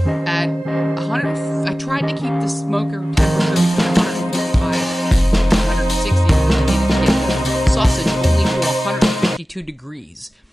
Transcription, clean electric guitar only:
X:1
M:4/4
L:1/16
Q:1/4=77
K:Fm
V:1 name="Clean electric guitar"
[E,DGe]3 [E,DGe]3 [E,DGe]4 [E,DGe] [E,DGf]4- [E,DGf] | [F,CAe]3 [F,CAf]3 [F,CAe]8- [F,CAe]2 | [C,CGe]3 [C,CGe]3 [C,CGe]8- [C,CGe]2 |]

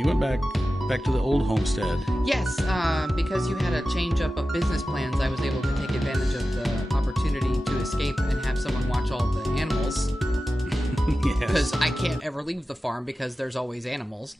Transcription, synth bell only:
X:1
M:4/4
L:1/16
Q:1/4=118
K:F#m
V:1 name="Synth bell"
a3 c'3 b2 a4 z2 b2- | b3 f'3 e'4 d'4 c'2- | c'3 ^e' c'2 b2 c'4 e'4 | f'6 b2 c'4 e'4 |
f'6 b2 c'4 e'4 | f'6 b2 d'4 e'4 |]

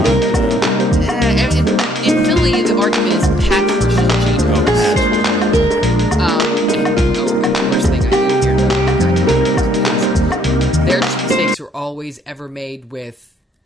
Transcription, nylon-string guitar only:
X:1
M:4/4
L:1/8
Q:"Swing 16ths" 1/4=104
K:Cm
V:1 name="Nylon-string guitar"
B4 z3 E | F4 G3 z | A c2 B4 E | F4 G2 G2 |
B4 z3 c |]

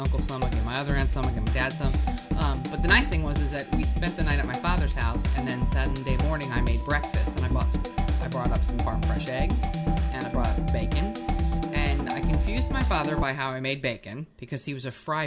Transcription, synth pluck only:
X:1
M:4/4
L:1/16
Q:"Swing 16ths" 1/4=127
K:Em
V:1 name="Synth pluck" clef=bass
E, z2 B, z E, z E, z2 B, z E, z E, z | z B, z E, z E, z2 B, z E, z E, z2 B, | z E, z E, z2 B, z E, z E, z2 B, z E, | z E, z2 B, z E, z E, z2 E z B, z B, |
z2 B, z E, E, E, z2 B, z E, E, E, z2 | B, z E, E, E, z2 B, z E, E, E, z2 B, z | E, E, E, z2 B, z E, E, E, z2 B, z E, E, |]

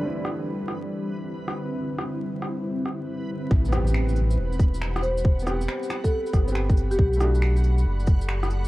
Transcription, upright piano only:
X:1
M:4/4
L:1/16
Q:"Swing 16ths" 1/4=138
K:Ador
V:1 name="Upright piano"
[D,G,A,CE]16- | [D,G,A,CE]16 | z2 [B,CG]12- [B,CG]2- | [B,CG]2 [B,CG]8- [B,CG] [B,CG]4- [B,CG] |
z2 [A,DF]12- [A,DF]2 |]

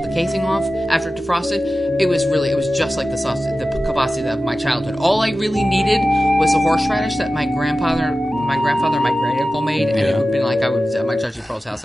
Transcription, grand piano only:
X:1
M:12/8
L:1/16
Q:3/8=43
K:Aphr
V:1 name="Grand piano"
^C,, G E A G E D E ^C, E C, G C,, E C, A G E D E C, E C, G | C,, A D A D C, B,, D C, D C, A B,, G D B G D A,, G E B G E |]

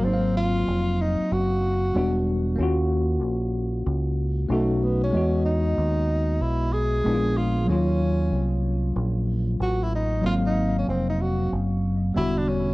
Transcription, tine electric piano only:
X:1
M:4/4
L:1/8
Q:"Swing 16ths" 1/4=94
K:Abmix
V:1 name="Tine electric piano"
[G,B,CEf]6 [=G,=B,=D_G]2 | [B,DFG]6 [=A,^C^D^F]2 | [^G,=B,^F^d]6 [A,_C=D_F=F]2 | [G,B,DF]8 |
[G,B,Cf]6 [=D,=G,=B,_G]2 |]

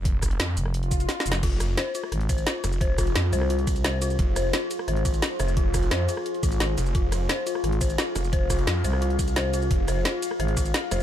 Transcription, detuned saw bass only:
X:1
M:4/4
L:1/8
Q:1/4=174
K:Fm
V:1 name="Detuned saw bass" clef=bass
F,,,2 F,, z4 z | F,,,2 z4 z F,,,- | F,,,2 F,, z4 z | F,,,2 z4 z F,,,- |
F,,,2 F,, z4 F,,, | F,,,2 z4 z F,,,- | F,,,2 F,, z4 z | F,,,2 z4 z F,,, |]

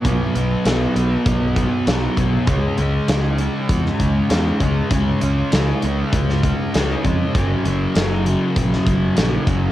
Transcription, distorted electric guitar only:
X:1
M:4/4
L:1/8
Q:1/4=99
K:C#dor
V:1 name="Distorted electric guitar" clef=bass
[B,,F,B,] [F,B,] [B,,F,B,] [F,B,]3 [B,,F,B,] [F,B,] | [C,G,C] [G,C] [C,G,C] [G,C]3 [C,G,C] [G,C] | [C,G,C] [G,C] [C,G,C] [G,C]3 [C,G,C] [G,C] | [F,,C,F,] [C,F,] [F,,C,F,] [C,F,]3 [F,,C,F,] [C,F,] |]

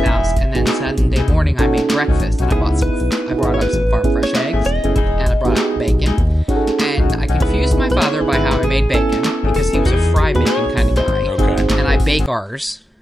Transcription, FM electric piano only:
X:1
M:4/4
L:1/16
Q:"Swing 16ths" 1/4=98
K:C#m
V:1 name="FM electric piano"
z3 [B,DFG]4- [B,DFG] z2 [CDFA]4- [CDFA] z | [B,DEG]2 [B,DEB]3 [B,DEFG]3 z2 [B,CEG]4 z [B,CEG] | z3 [B,DF=G^G]4- [B,DF=G^G] z2 [CDFGA]4- [CDFGA] z | [B,DEG]2 [B,DEG]3 [B,DEG]3 z2 [B,CEg]4 z [B,CEB] |
z3 [B,DFG]4- [B,DFG] z2 [^B,DFG]4- [B,DFG] z |]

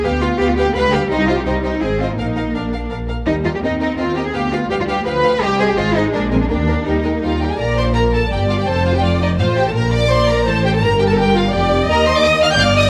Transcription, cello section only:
X:1
M:3/4
L:1/16
Q:1/4=168
K:Eb
V:1 name="Cello section"
G2 F2 G F G2 =B2 G2 | E2 F G E2 E2 A2 F E | E4 D4 z4 | E2 F G E2 E2 F2 G A |
G2 F2 G F G2 =B4 | G2 A G F2 E2 D2 C D | D4 E6 z2 | [K:Bb] B,,8 G,,4 |
F,,8 A,,4 | B,,8 A,,4 | G,,8 F,,4 | [K:Eb] E,,8 G,,4 |]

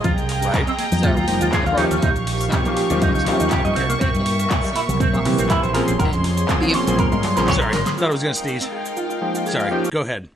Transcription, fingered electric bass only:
X:1
M:4/4
L:1/16
Q:"Swing 16ths" 1/4=121
K:Fm
V:1 name="Fingered electric bass" clef=bass
F,, C,,3 z3 F,, z E,, F,,, E,, z E,, z E,, | E,, B,,,3 z3 E,, z D,, C, E,, z G,, C,, z | C,, G,,3 z3 C,, z B,,, C, B,,, z B,,, z B,,, | B,,, F,,3 z3 B,,, z A,, G,, B,,,3 A,,, z |
z16 |]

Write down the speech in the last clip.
right. So I brought up some home smoked, home cured bacon and some kielbasi. And the um, Sorry, thought I was going to sneeze. Sorry. Go ahead.